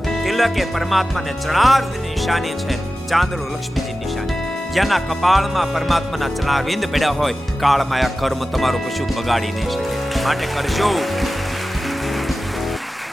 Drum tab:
CC |x---------------|----------------|----------------|----------------|
HH |-xox-xoxxxox-xox|xxox-xoxxxox-xox|xxox-xoxxxox-xox|xxox-xoxxxox-xox|
SD |----o-------o---|----o-------o---|----o-------o---|----o-------o---|
BD |o---o---o---o---|o---o---o---o---|o---o---o---o---|o---o---o---o---|

CC |----------------|----------------|
HH |xxox-xoxxxox-xox|xxox-xoxxxox-xox|
SD |----o-------o---|----o-------o---|
BD |o---o---o---o---|o---o---o---o---|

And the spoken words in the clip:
તિલક એ પરમાત્માને ચણાર્ધની નિશાની છે. ચાંદલો લક્ષ્મીજી નિશાની જેના કપાળમાં પરમાત્માના ચરણારવિંદ પડ્યા હોય કાળમાં આ કર્મ તમારું કશું બગાડી નહીં શકે. માટે કરજો.